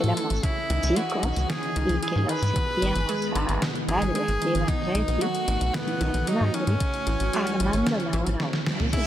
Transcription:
0.00 0.13 A2 medium
0.00 0.41 E3 medium
0.00 0.14 F#3 loud
0.00 0.39 A3 medium
0.00 2.52 C#4 medium
0.00 0.41 F#4 medium
0.00 0.45 A4 medium
0.00 closed hi-hat soft
0.17 0.26 E3 medium
0.17 closed hi-hat medium
0.30 0.40 A1 medium
0.30 closed hi-hat medium
0.43 0.67 C#3 loud
0.43 2.54 E3 medium
0.43 0.98 E4 medium
0.43 4.64 G#4 medium
0.43 2.54 D#5 medium
0.43 kick loud
0.43 closed hi-hat medium
0.70 0.79 C#2 medium
0.70 0.86 D#3 medium
0.70 closed hi-hat medium
0.83 0.93 C#2 medium
0.83 closed hi-hat soft
0.96 1.12 E3 loud
0.96 1.51 F#4 medium
0.96 closed hi-hat medium
1.10 closed hi-hat soft
1.23 1.32 B1 medium
1.23 1.33 D#3 medium
1.23 closed hi-hat medium
1.36 1.46 C#2 medium
1.36 closed hi-hat soft
1.50 1.66 C#3 loud
1.50 2.02 G#4 loud
1.50 snare loud
1.50 closed hi-hat medium
1.63 closed hi-hat soft
1.76 1.85 C#2 medium
1.76 2.00 D#3 loud
1.76 closed hi-hat medium
1.89 1.99 C#2 medium
1.89 closed hi-hat soft
2.03 2.27 E3 loud
2.03 2.31 G#4 loud
2.03 closed hi-hat medium
2.16 2.25 G#2 medium
2.29 2.39 D#3 medium
2.29 3.61 B4 loud
2.29 closed hi-hat medium
2.42 2.52 G#2 medium
2.42 closed hi-hat soft
2.56 2.80 B2 loud
2.56 6.76 D#3 medium
2.56 4.66 G#3 medium
2.56 6.76 B3 medium
2.56 kick loud
2.56 closed hi-hat medium
2.82 2.92 G#1 medium
2.82 2.98 D#3 medium
2.82 closed hi-hat medium
2.95 3.05 G#1 medium
2.95 closed hi-hat soft
3.09 3.25 G#3 loud
3.09 closed hi-hat medium
3.22 closed hi-hat soft
3.35 3.45 G#1 medium
3.35 3.45 D#3 medium
3.35 closed hi-hat medium
3.48 3.58 G#1 medium
3.48 closed hi-hat soft
3.62 3.78 B2 loud
3.62 snare loud
3.62 closed hi-hat medium
3.75 closed hi-hat soft
3.88 3.98 G#1 medium
3.88 4.13 D#3 loud
3.88 4.13 G#4 loud
3.88 closed hi-hat medium
4.02 4.11 G#1 medium
4.02 closed hi-hat soft
4.15 4.39 G#3 loud
4.15 4.70 G#4 loud
4.15 closed hi-hat medium
4.28 4.38 G#1 medium
4.28 closed hi-hat soft
4.42 4.51 D#3 medium
4.42 closed hi-hat medium
4.55 4.64 G#1 medium
4.55 closed hi-hat medium
4.68 4.92 B2 loud
4.68 8.36 A3 medium
4.68 5.23 D#4 loud
4.68 6.78 F#4 medium
4.68 kick loud
4.68 closed hi-hat medium
4.95 5.04 B1 medium
4.95 5.11 D#3 medium
4.95 closed hi-hat medium
5.08 5.17 B1 medium
5.08 closed hi-hat medium
5.21 5.37 F#3 loud
5.21 5.76 F#4 loud
5.21 closed hi-hat medium
5.35 closed hi-hat soft
5.48 5.57 A1 medium
5.48 5.57 D#3 medium
5.48 closed hi-hat medium
5.61 5.70 B1 medium
5.61 closed hi-hat soft
5.74 5.90 B2 loud
5.74 6.29 B3 medium
5.74 snare loud
5.74 closed hi-hat medium
5.88 closed hi-hat soft
6.01 6.10 B1 medium
6.01 6.25 D#3 loud
6.01 closed hi-hat medium
6.14 6.23 B1 medium
6.14 closed hi-hat soft
6.27 6.51 F#3 loud
6.27 6.56 D#4 loud
6.27 closed hi-hat medium
6.41 6.50 G#2 medium
6.54 6.64 D#3 medium
6.54 8.40 C#4 loud
6.54 closed hi-hat medium
6.67 6.77 G#2 medium
6.67 closed hi-hat medium
6.80 7.04 C#3 loud
6.80 8.38 E3 medium
6.80 8.38 C#4 medium
6.80 8.38 F#4 medium
6.80 kick loud
6.80 closed hi-hat medium
6.94 closed hi-hat soft
7.07 7.16 A1 medium
7.07 7.23 E3 medium
7.07 closed hi-hat medium
7.20 7.30 A1 medium
7.20 closed hi-hat medium
7.33 7.50 F#3 loud
7.33 closed hi-hat medium
7.47 closed hi-hat soft
7.60 7.70 A1 medium
7.60 7.70 E3 medium
7.60 closed hi-hat medium
7.73 7.83 A1 medium
7.73 closed hi-hat medium
7.87 8.03 C#3 loud
7.87 snare loud
7.87 closed hi-hat medium
8.00 closed hi-hat soft
8.13 8.23 A1 loud
8.13 8.37 E3 loud
8.13 closed hi-hat medium
8.27 8.36 A1 medium
8.27 closed hi-hat medium
8.40 snare medium
8.53 snare medium
8.66 snare medium
8.80 mid tom medium
8.93 9.06 C#3 loud
8.93 9.06 C#4 medium
8.93 9.06 D#4 medium
8.93 9.06 E4 loud
8.93 9.06 E4 medium
8.93 9.06 G#4 loud
8.93 9.06 E5 loud
8.93 kick loud
8.93 closed hi-hat medium
8.93 crash loud

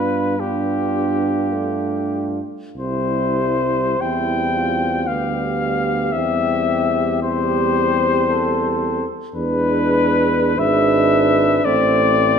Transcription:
0.00 2.41 G2 soft
0.00 0.37 B3 soft
0.00 0.37 D4 soft
0.00 0.37 F4 soft
0.00 0.41 B4 medium
0.38 1.54 B3 soft
0.38 2.41 D4 soft
0.38 2.41 F4 soft
0.38 2.45 G4 medium
1.52 2.45 A3 soft
2.75 3.96 C2 soft
2.75 3.97 G3 soft
2.75 3.97 C4 soft
2.75 3.97 E4 soft
2.75 4.03 C5 medium
3.99 5.09 E2 soft
3.99 5.06 G3 soft
3.99 5.11 C4 soft
3.99 4.58 E4 soft
3.99 5.09 G5 medium
4.57 5.11 F4 soft
5.07 6.14 D2 soft
5.07 6.12 G3 soft
5.07 6.16 B3 soft
5.07 6.14 G4 soft
5.07 6.14 F5 medium
6.12 9.08 E2 medium
6.12 7.20 G3 soft
6.12 7.21 C4 soft
6.12 7.21 G4 soft
6.12 7.22 E5 medium
7.22 9.04 G3 medium
7.22 9.05 C4 medium
7.22 8.28 G4 soft
7.22 9.05 C5 medium
8.29 9.07 A4 soft
9.34 10.58 E2 medium
9.34 10.54 G#3 medium
9.34 10.54 D4 medium
9.34 10.60 B4 medium
9.34 10.55 B4 medium
10.57 11.64 G#1 medium
10.57 11.63 G#3 medium
10.57 11.68 D4 medium
10.57 11.64 B4 medium
10.57 11.66 E5 medium
11.64 12.38 A1 medium
11.64 12.38 A3 medium
11.64 12.38 C4 medium
11.64 12.38 C5 medium
11.64 12.38 D5 medium

